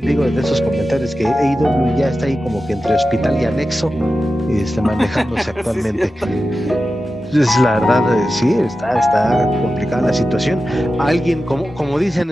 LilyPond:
<<
  \new Staff \with { instrumentName = "Grand piano" } { \time 4/4 \key ees \minor \tempo 4 = 79 << { r1 | r2 <ges'' bes'' ees''' bes'''>2 | r1 | r1 | } \\ { r8 <bes' des''>4 <f'' aes''>8 <dis'' fis''>4. <des'' eis''>8 | <c'' ees''>4 <ges' c''>2. | r8 <ces'' ees''>4 <aes'' ces'''>8 <ges'' bes''>4. <f'' aes''>8 | <ees'' ges''>4 <ces'' ees''>2. | } >> }
  \new Staff \with { instrumentName = "Grand piano" } { \time 4/4 \key ees \minor <ees, ges bes f' aes'>2 <dis, fis b eis' ais'>2 | <ees, ges bes ees' bes'>4 <ees, ges bes ees' bes'>2. | <aes,, ges ces' ees' aes'>2 <aes,, ges ces' ees' aes'>2 | <des, ges ces' ees' aes'>4 <des, ges ces' ees' aes'>4 <b,, fis b dis' ais'>2 | }
>>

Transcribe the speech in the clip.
digo de esos comentarios que AEW ya está ahí como que entre hospital y anexo, este, manejándose actualmente. Es la verdad, eh, sí, está, está complicada la situación. Alguien, como, como dicen